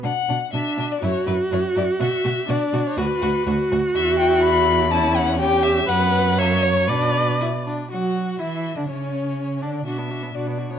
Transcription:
<<
  \new Staff \with { instrumentName = "Violin" } { \time 2/4 \key b \minor \tempo 4 = 123 fis''4 e''8. d''16 | cis''8 b'8 cis''8 d''8 | e''4 d''8. cis''16 | b'4. r8 |
e''8 g''8 b''4 | a''8 fis''8 g''8 e''8 | fis''4 e''8 cis''8 | b'4. r8 |
fis''4 e''8. d''16 | cis''4. d''8 | e''4 d''8. cis''16 | }
  \new Staff \with { instrumentName = "Violin" } { \time 2/4 \key b \minor d'8 d'8 d'8 d'8 | e'8 e'8 e'8 e'8 | fis'8 fis'8 fis'8 fis'8 | fis'8 fis'8 fis'8 fis'8 |
e'2 | cis'2 | b4 ais4 | d'4 e'8 d'8 |
fis'4 e'8. d'16 | cis'4. d'8 | fis'16 d'16 fis'16 d'16 fis'16 d'16 fis'16 d'16 | }
  \new Staff \with { instrumentName = "Viola" } { \time 2/4 \key b \minor r4 d'4 | fis'2~ | fis'4 d'4 | fis'4 fis'4~ |
fis'2 | e'4 g'4 | b'4 cis''4 | d''4. r8 |
fis'4 e'8. d'16 | cis'4. d'8 | d'16 b16 d'16 b16 d'16 b16 d'16 b16 | }
  \new Staff \with { instrumentName = "Cello" } { \clef bass \time 2/4 \key b \minor b,8 b,8 b,8 b,8 | fis,8 fis,8 fis,8 fis,8 | b,8 b,8 b,8 b,8 | d,8 d,8 d,8 d,8 |
e,2~ | e,2 | fis,2 | b,4. r8 |
fis4 e8. d16 | cis4. d8 | b,4 b,4 | }
>>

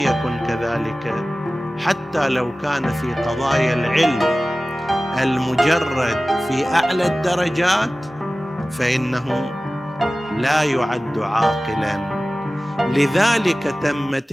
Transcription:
<<
  \new Staff \with { instrumentName = "Grand piano" } { \time 4/4 \key ees \major \tempo 4 = 86 << { g''4 r2. | r8 d''8 ees''8. f''16 ees''4 g''4 | f''8. ees''16 g''8. f''16 ees''4. r8 | r4 d''4 f''2 |
g''2 f''4. r8 | } \\ { d''2 r2 | r2 bes'2 | aes'2 g'2 | r4 <g' bes'>4 <aes' bes'>2 |
<bes' d''>2 <bes' d''>2 | } >> }
  \new Staff \with { instrumentName = "Grand piano" } { \clef bass \time 4/4 \key ees \major ees,8 bes,8 d8 g8 bes,4 g4 | ees,8 bes,8 ees8 g8 bes,4 g4 | f,8 c8 aes8 c'8 ees,8 bes,8 d8 g8 | ees,8 d8 g8 d8 d,8 d8 f8 d8 |
ees,8 d8 g8 d8 g8 d8 g8 d8 | }
>>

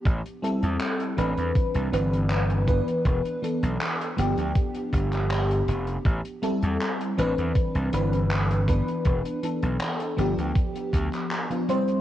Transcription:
<<
  \new Staff \with { instrumentName = "FM electric piano" } { \time 4/4 \key a \minor \tempo 4 = 80 r8 <g c' e' a'>4 <e c' d' b'>4 <e c' d' b'>4 <e b d' b'>8~ | <e b d' b'>8 <e b d' a'>4 <f b d' g'>2~ <f b d' g'>8 | r8 <g c' e' a'>4 <e c' d' b'>4 <e c' d' b'>4 <e b d' b'>8~ | <e b d' b'>8 <e b d' a'>4 <f b d' g'>4.~ <f b d' g'>16 <f b d' f'>16 <g c' e' c''>8 | }
  \new Staff \with { instrumentName = "Slap bass" } { \clef bass \time 4/4 \key a \minor a,,16 r8 e,16 r8 a,,16 e,16 r16 c,16 g,,4~ g,,16 r16 | e,,16 r8 b,,16 r8 g,,16 d,16 r8 g,,4 f,,8 | a,,16 r8 e,16 r8 a,,16 e,16 r16 c,16 g,,4~ g,,16 r16 | e,,16 r8 b,,16 r8 g,,16 d,16 r8 d,16 r4 r16 | }
  \new DrumStaff \with { instrumentName = "Drums" } \drummode { \time 4/4 <hh bd>16 hh16 hh16 hh16 <hc hh>16 hh16 hh16 hh16 <hh bd>16 hh16 hh16 hh16 <hc hh>16 hh16 <hh bd>16 hh16 | <hh bd>16 hh16 hh16 hh16 <hc hh>16 hh16 hh16 hh16 <hh bd>16 hh16 <hh bd>16 <hc hh>16 <hc hh>16 hh16 hh16 hh16 | <hh bd>16 hh16 hh16 hh16 <hc hh>16 hh16 hh16 hh16 <hh bd>16 hh16 hh16 hh16 <hc hh>16 hh16 <hh bd>16 hh16 | <hh bd>16 hh16 hh16 hh16 <hc hh>16 hh16 hh16 hh16 <hh bd>16 hh16 <hh bd>16 <hc hh>16 <hc hh>16 hh16 hh16 hh16 | }
>>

